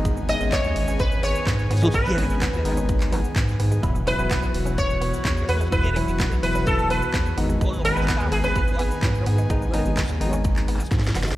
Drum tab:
HH |x-----o-----x-----o-----x-----o-----x-----o-----|x-----o-----x-----o-----x-----o-----x-----o-----|x-----o-----x-----o-----x-----o-----x-----o-----|x-----o-----x-----o-----x-----o-----x-----o-----|
SH |x--x--x--x--x--x--x--x--x--x--x--x--x--x--x--x--|x--x--x--x--x--x--x--x--x--x--x--x--x--x--x--x--|x--x--x--x--x--x--x--x--x--x--x--x--x--x--x--x--|x--x--x--x--x--x--x--x--x--x--x--x--x--x--x--x--|
CP |------------x-----------------------x-----------|------------x--------------x--------x-----------|------------x-----------------------x-----------|------------x-----------------------x-----------|
SD |------------o-----------------------o-----------|------------o-----------------------o-----------|------------o-----------------------o-----------|------------o-----------------------o-----------|
BD |o-----------o-----------o-----------o-----------|o-----------o-----------o-----------o-----------|o-----------o-----------o-----------o-----------|o-----------o-----------o-----------o-----------|

HH |x-----o-----x-----o-----x-----o-----x-----o-----|x-----o-----x-----o-----x-----o-----x-----o-----|
SH |x--x--x--x--x--x--x--x--x--x--x--x--x--x--x--x--|x--x--x--x--x--x--x--x--x--x--x--x--x--x--x--x--|
CP |------------x-----------------------x-----------|------------x--------------x--------------------|
SD |------------o-----------------------o-----------|------------o-----------------------o-o-o-o-o-o-|
BD |o-----------o-----------o-----------o-----------|o-----------o-----------o-----------o-----------|